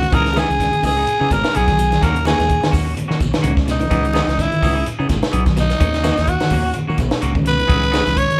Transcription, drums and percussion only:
0.01 closed hi-hat, high conga, shekere
0.11 kick, closed hi-hat, low conga, shekere
0.26 snare, closed hi-hat, shekere
0.33 snare, closed hi-hat, high conga
0.38 shekere
0.50 closed hi-hat, shekere
0.60 kick, snare, closed hi-hat, shekere
0.71 closed hi-hat, high conga, shekere
0.83 kick, open hi-hat, low conga, shekere
1.07 closed hi-hat, shekere
1.21 shekere
1.31 kick, closed hi-hat, high conga, shekere
1.44 snare, closed hi-hat
1.55 closed hi-hat, shekere
1.68 kick, snare, closed hi-hat, high conga, shekere
1.79 closed hi-hat, high conga, shekere
1.91 snare, closed hi-hat, high conga, shekere
2.02 kick, snare, closed hi-hat, low conga, shekere
2.16 closed hi-hat, shekere
2.25 snare, closed hi-hat, high conga, shekere
2.39 snare, closed hi-hat, low conga, shekere
2.50 kick, closed hi-hat, shekere
2.61 snare, closed hi-hat, high conga, shekere
2.72 kick, open hi-hat, low conga, shekere
2.88 shekere
2.97 closed hi-hat, high conga, shekere
3.11 snare, shekere
3.20 kick, closed hi-hat, high conga, shekere
3.33 snare, closed hi-hat, high conga, shekere
3.44 closed hi-hat, low conga, shekere
3.57 kick, snare, shekere
3.68 snare, closed hi-hat, shekere
3.80 closed hi-hat, low conga, shekere
3.91 kick, closed hi-hat, low conga, shekere
4.05 closed hi-hat, shekere
4.13 snare, closed hi-hat, high conga, shekere
4.29 snare, closed hi-hat, shekere
4.39 kick, snare, closed hi-hat, shekere
4.51 closed hi-hat, high conga, shekere
4.62 kick, open hi-hat, low conga, shekere
4.77 shekere
4.86 closed hi-hat, shekere
4.99 shekere
5.09 kick, snare, closed hi-hat, high conga, shekere
5.23 snare, closed hi-hat, shekere
5.33 closed hi-hat, shekere
5.46 kick, snare, closed hi-hat, high conga, shekere
5.57 snare, closed hi-hat, high conga, shekere
5.69 snare, closed hi-hat, shekere
5.81 kick, closed hi-hat, low conga, shekere
5.93 snare, closed hi-hat, shekere
6.04 snare, closed hi-hat, high conga, shekere
6.17 snare, closed hi-hat
6.27 kick, closed hi-hat, shekere
6.40 snare, closed hi-hat, high conga, shekere
6.50 kick, open hi-hat, low conga, shekere
6.65 shekere
6.74 closed hi-hat, high conga, shekere
6.89 shekere
6.98 kick, closed hi-hat, high conga, shekere
7.11 snare, closed hi-hat, shekere
7.22 closed hi-hat, shekere
7.35 kick, high conga, shekere
7.46 closed hi-hat, high conga, shekere
7.59 closed hi-hat, high conga, shekere
7.69 kick, closed hi-hat, low conga, shekere
7.83 closed hi-hat, shekere
7.93 snare, closed hi-hat, high conga, shekere
8.06 snare, closed hi-hat
8.17 kick, closed hi-hat, shekere
8.30 closed hi-hat, high conga, shekere

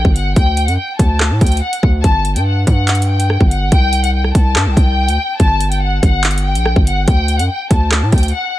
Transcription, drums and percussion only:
0.05 kick
0.16 closed hi-hat
0.36 kick, closed hi-hat
0.57 closed hi-hat
0.68 closed hi-hat
0.99 kick, closed hi-hat
1.20 cross-stick, clap
1.41 kick, closed hi-hat
1.47 closed hi-hat
1.52 closed hi-hat
1.57 closed hi-hat
1.73 closed hi-hat
1.83 kick
2.04 kick, closed hi-hat
2.25 closed hi-hat
2.36 closed hi-hat
2.67 kick, closed hi-hat
2.88 clap, closed hi-hat
2.95 closed hi-hat
3.02 closed hi-hat
3.20 closed hi-hat
3.30 cross-stick
3.40 kick
3.51 closed hi-hat
3.72 kick, closed hi-hat
3.93 closed hi-hat
4.04 closed hi-hat
4.24 cross-stick
4.35 kick, closed hi-hat
4.56 cross-stick, clap
4.77 kick, closed hi-hat
5.08 closed hi-hat
5.40 kick, closed hi-hat
5.61 closed hi-hat
5.72 closed hi-hat
6.03 kick, closed hi-hat
6.24 clap, closed hi-hat
6.31 closed hi-hat
6.38 closed hi-hat
6.55 closed hi-hat
6.66 cross-stick
6.76 kick
6.87 closed hi-hat
7.08 kick, closed hi-hat
7.28 closed hi-hat
7.39 closed hi-hat
7.71 kick, closed hi-hat
7.92 cross-stick, clap
8.12 kick, closed hi-hat
8.18 closed hi-hat
8.23 closed hi-hat
8.28 closed hi-hat

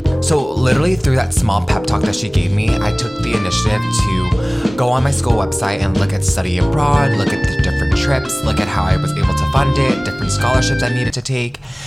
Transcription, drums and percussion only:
0.06 kick, closed hi-hat, muted conga
0.39 closed hi-hat, muted conga
0.56 closed hi-hat
0.71 snare, closed hi-hat, high conga
0.89 closed hi-hat
1.04 kick, closed hi-hat
1.21 closed hi-hat
1.37 kick, closed hi-hat
1.69 kick, closed hi-hat, muted conga, low conga
1.88 closed hi-hat
2.02 snare, closed hi-hat, high conga
2.21 closed hi-hat
2.35 kick, open hi-hat, high conga
2.53 closed hi-hat
2.68 kick, closed hi-hat, muted conga
3.00 closed hi-hat, muted conga
3.19 closed hi-hat
3.33 snare, closed hi-hat, high conga
3.66 kick, closed hi-hat
3.84 closed hi-hat, low conga
3.98 kick, closed hi-hat
4.31 kick, closed hi-hat, muted conga, low conga
4.49 closed hi-hat
4.63 snare, closed hi-hat, high conga
4.83 closed hi-hat
4.97 open hi-hat, high conga
5.14 snare, closed hi-hat
5.30 kick, closed hi-hat, muted conga
5.63 closed hi-hat, muted conga
5.81 closed hi-hat
5.95 snare, closed hi-hat, high conga
6.28 kick, closed hi-hat
6.45 closed hi-hat
6.61 kick, closed hi-hat
6.79 closed hi-hat
6.93 kick, closed hi-hat, muted conga, low conga
7.11 snare, closed hi-hat
7.26 snare, closed hi-hat, high conga
7.44 kick, closed hi-hat
7.59 kick, open hi-hat, high conga
7.77 closed hi-hat
7.92 kick, closed hi-hat
8.10 closed hi-hat
8.25 closed hi-hat, muted conga
8.43 snare, closed hi-hat
8.57 snare, closed hi-hat, high conga
8.76 closed hi-hat
8.91 kick, closed hi-hat
9.08 closed hi-hat, low conga
9.23 kick, closed hi-hat
9.56 kick, closed hi-hat, muted conga, low conga
9.74 closed hi-hat
9.88 snare, closed hi-hat, high conga
10.07 closed hi-hat
10.21 open hi-hat, high conga
10.39 snare, closed hi-hat
10.54 kick, closed hi-hat, muted conga
10.87 closed hi-hat, muted conga
11.05 closed hi-hat

